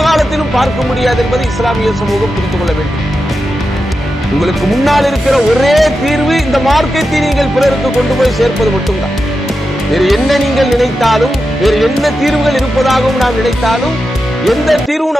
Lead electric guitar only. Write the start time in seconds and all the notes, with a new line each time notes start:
0.21 D5
0.53 E5
0.83 F#5
1.46 B5
4.54 D5
4.87 E5
5.49 G5
5.90 F#5
6.10 F#5
6.40 E5
6.71 E5
7.04 G5
7.65 E5
7.97 D5
8.56 C#5
8.88 D5
9.33 C#5
9.50 C#5
9.82 D5
10.42 F#5
11.05 E5
11.35 D5
11.66 D5
11.97 F#5
12.46 E5
12.61 D5
12.91 C#5
13.54 B4
13.87 C#5
14.48 E5
14.80 F#5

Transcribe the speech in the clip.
காலத்திலும் பார்க்க முடியாது என்பதை இஸ்லாமிய சமூகம் புரிந்து கொள்ள வேண்டும். உங்களுக்கு முன்னால் இருக்கிற ஒரே தீர்வு இந்த மார்க்கத்தை நீங்கள் பிறருக்கு கொண்டு போய் சேர்ப்பது மட்டும்தான். வேறு என்ன நீங்கள் நினைத்தாலும் வேறு என்ன தீர்வுகள் இருப்பதாகவும் நாம் நினைத்தாலும் எந்த தீர்வும்